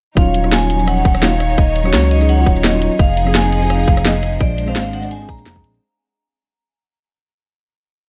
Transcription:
0.15 D#1 D#3 F#3 C#4 D#4 F4 C#5 F5, kick, closed hi-hat, shaker
0.34 closed hi-hat, shaker
0.42 F#3 C#4 D#4 F4, cross-stick
0.52 G#5, snare, closed hi-hat, shaker
0.70 closed hi-hat
0.76 F#3 C#4, shaker
0.80 F3 D#4
0.88 F#5, cross-stick, closed hi-hat, shaker
0.97 shaker
1.05 D#1, kick, closed hi-hat, shaker
1.15 cross-stick, shaker
1.21 F#3 C#4 D#4 F4 F5, snare, closed hi-hat, shaker
1.40 cross-stick, closed hi-hat
1.50 shaker
1.58 D#1 D#5, kick, closed hi-hat, shaker
1.76 closed hi-hat, shaker
1.84 F#3 C#4 D#4 F#4 C#5, cross-stick
1.93 C#2, snare, closed hi-hat, shaker
2.11 D#5, closed hi-hat
2.19 F#3 C#4 D#4 G#4, shaker
2.29 F#5, closed hi-hat, shaker
2.37 F#3 C#4 D#4 F4, shaker
2.46 D#1 C#5, kick, closed hi-hat, shaker
2.56 shaker
2.64 D#5, snare, closed hi-hat, shaker
2.72 F#3 C#4 D#4 F4
2.82 closed hi-hat
2.91 shaker
2.99 F1 F3 D#4 G#4 F5, kick, closed hi-hat, shaker
3.17 closed hi-hat, shaker
3.25 F3 C4 D#4 G#4, cross-stick
3.35 G#5, snare, closed hi-hat, shaker
3.52 closed hi-hat
3.58 F3 C4, shaker
3.63 D#4 G#4
3.70 F5, cross-stick, closed hi-hat, shaker
3.80 shaker
3.88 F1, kick, closed hi-hat, shaker
3.97 cross-stick, shaker
4.04 F3 C4 D#4 G#4 D#5, snare, closed hi-hat, shaker
4.23 cross-stick, closed hi-hat
4.33 shaker
4.41 A#1 G#3 D4 C5 D5, kick, closed hi-hat, shaker
4.58 closed hi-hat, shaker
4.66 G#3 C4 D4 C5 F5, cross-stick
4.76 G#1, snare, closed hi-hat, shaker
4.93 F#5, closed hi-hat
5.01 G#3 C4 D4 D5, shaker
5.11 G#5, closed hi-hat, shaker
5.19 G#3 C4 D4 G#4, shaker
5.29 A#1 A#5, kick, closed hi-hat, shaker
5.38 shaker
5.46 F1, snare, closed hi-hat, shaker
5.54 G#3 C4 D4 G#4, kick
5.64 A#1, closed hi-hat
5.74 shaker

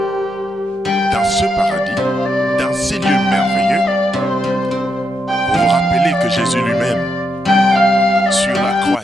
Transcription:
Already playing: G3 G4 A#4 C5
0.85 G3 G5
1.14 F5
1.57 F5
1.70 D5
1.90 D5
1.97 C3 C5
2.19 F5
2.25 D5
2.33 D5
2.40 D5
2.47 D5
2.53 D5
2.61 D5
2.70 D5
3.02 G3 G5
3.31 F5
3.73 F5
3.87 D5
4.13 C3 C5
4.23 C5
4.31 C5
4.37 C5
4.44 G3 C5
4.54 C5
4.62 C5
4.69 C4 C5
4.77 C5
4.85 C5
5.29 G5
5.50 F3 G5
5.56 F5
6.13 D5
6.32 D5
6.36 C3 C5
6.41 C5
6.61 F5
6.67 D5
6.74 F5
6.82 D5
6.90 F5
6.97 D5
7.45 G3 G5
7.72 F5
7.76 F5
8.15 F5
8.26 D5
8.54 G3 G5
8.85 D4

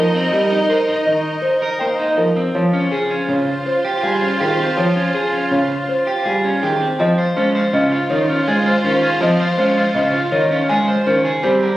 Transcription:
Already playing: F3 D#4 A#4 D#5
0.15 C4
0.32 G3 D#5
0.51 D#4
0.69 A#4 C5
0.88 D#4
1.06 D#3 D#5
1.42 C5
1.62 A#4
1.79 A#3 C5 G5
1.99 D#4
2.17 F3 A#4
2.36 C4
2.55 F3 F4 C5 C#5
2.73 C#4
2.92 G#4
3.10 C#4
3.28 C#3 C#5
3.66 C5
3.85 G4
4.03 G3 G#4 F5
4.22 C#4
4.40 D#3 G4 G#4
4.59 C4
4.77 F3 C#5
4.96 C#4
5.14 G#4
5.33 C#4
5.51 C#3 C#5
5.89 C5
6.07 G4
6.25 G3 G#4 F5
6.44 C#4
6.63 D#3 G4 G#4
6.81 C4
6.98 F3 C4 F4 C5 D#5
7.18 F4 C5
7.36 G#3 C#4 F4 C5
7.55 F4 C5
7.73 C#3 C#4 F4 D#5
7.92 F4
8.10 D#3 D#4 F4 C#5
8.29 C#4 F4
8.47 G#3 F4 G#4 G#5
8.66 F4 C5
8.84 D#3 C#4 F4 C5
9.03 F4 G#4
9.21 F3 C4 F4 D#5
9.40 F4 C5
9.57 G#3 C#4 F4 C5
9.77 F4 C5
9.94 C#3 C#4 F4 D#5
10.14 F4
10.31 D#3 D#4 F4 C#5
10.51 C#4 F4
10.69 G#3 F4 G#4 G#5
10.88 F4 C5
11.06 D#3 C#4 F4 C5
11.25 G#4
11.43 G3 C4 G4 G#4 C5
11.62 G4 A#4

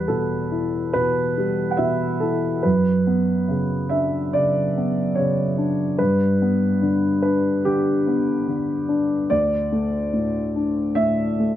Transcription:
Already playing: E2 G3 B4
0.08 B2 A4
0.51 E4
0.93 B2 B4
1.38 G3
1.71 F#5
1.77 B2 E5
2.20 E4 A4
2.63 F#2 B4
3.07 B3
3.48 C#3
3.89 D4 E5
4.33 C#3 D5
4.77 B3
5.15 C#3 C#5
5.58 D4
5.98 G2 B4
6.42 B3
6.82 D3
7.22 D4 B4
7.65 D3 G4
8.07 B3
8.48 D3
8.89 D4
9.30 D2 D5
9.72 A3
10.13 A2
10.56 D4
10.95 A2 E5
11.39 A3

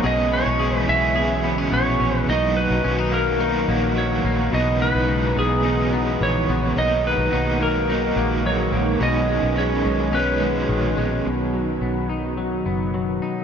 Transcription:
Already playing: G#3
0.02 B1 B2 C#3 E3 B3 C#4 E4 G#4 D#5
0.31 B3 C#5
0.46 B1 C#4
0.59 E3 B3 C#4 G#4
0.63 G#4
0.77 B4
0.87 B1 C#4 G#4 E5
0.92 B3
1.15 B2 E3 G#4
1.19 B3 C#4 G#4
1.44 B3 G#5
1.58 C#4
1.72 A#1 B3 C#5
2.00 A#1 C#4
2.18 B4
2.28 B1 B2 D#3 F#3 A#3 D#4 F#4 D#5
2.32 F#4
2.57 B4
2.70 B1
2.83 B1 F#3 A#3 C#4 D#4
2.87 F#4
2.98 D#4
3.12 A#3 A#4
3.40 F#3 A#3 D#4
3.45 F#4
3.68 A#1 A#3
3.96 F#3 C#5
4.24 A#1 A#3
4.50 B1 B2 C#3 E3 G#3 D#4
4.54 B3 D#4 D#5
4.81 B3 B4
4.95 B1
5.08 D#4
5.36 B1 B3 G#4 B4
5.63 B2 E3 D#4
5.67 B3 D#4
5.93 B3
6.21 A#1 E3 C#5
6.48 A#1 B3 C#5
6.76 B1 B2 D#3 F#3 G#3 A#3 D#4 F#4 D#5
7.07 B4
7.18 B1
7.31 B1 B2 F#3 A#3 D#4
7.36 D#4
7.60 A#3 D#4 A#4
7.64 F#3
7.89 F#3 A#3 D#4
7.94 D#4
8.16 A#1 A#3
8.45 F#3 C#5
8.72 A#1 A#3
9.00 B1 B2 D#3 G#3 C#4 F#4 D#5
9.28 G#3 G#4
9.43 B1 B4
9.56 B2 D#3 G#3 C#4 C#5
9.61 C#4
9.85 B1 G#3 C#5
10.11 B2 D#3 C#4 B4
10.16 G#3 C#4
10.41 G#3
10.69 A#1 D#3
10.97 A#1 G#3
11.26 B1 B2 D#3 F#3 D#4 F#4
11.54 F#3
11.81 B1 B3
12.09 D#4
12.37 F#3
12.66 F#1 B3
12.94 F#3
13.22 D#4

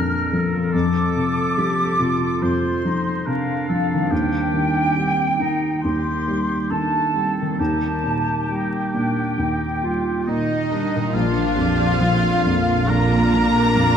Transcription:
Already playing: A#1 F2 A#2 F3 A#3 D4 F4 A#4 F6
0.32 F3 A4
0.55 F3
0.64 C4
0.69 F4 A4 D6
0.74 F2
1.16 C3
1.58 F3 G4
1.99 C3 F4
2.42 F2 F4 C5 C6
2.85 F3 D#4
3.26 C3 D4 A#4 F5
3.69 F3 A4
3.93 D#3
3.98 G3
4.02 C4
4.07 G4
4.11 D#2 G4 G5
4.54 D#3
4.96 G3 C4
5.38 D#3 D#4
5.83 D#2 D#4 G4 C6
6.28 G3
6.70 D#3 D4 A4 A5
7.14 G3 C4
7.41 D#3
7.46 G3
7.50 A#3
7.55 G4 A5
7.59 D#2 D#4 G4
8.03 A#2
8.48 G3 D#4 G5
8.94 A#2 D4
9.38 D#2 D#4
9.83 G3 F4
10.25 A#2 D#3 D#4 D#5
10.71 G3 D4
10.95 A#2
11.00 A#3
11.04 D4
11.09 F4
11.13 A#1 F3 D4 F4 F5
11.56 F2 G4
11.99 F3 C4 F4
12.43 F2 A#3
12.87 A#1 A#3 D4 A#4 A#5
13.33 F3
13.73 F2 F4

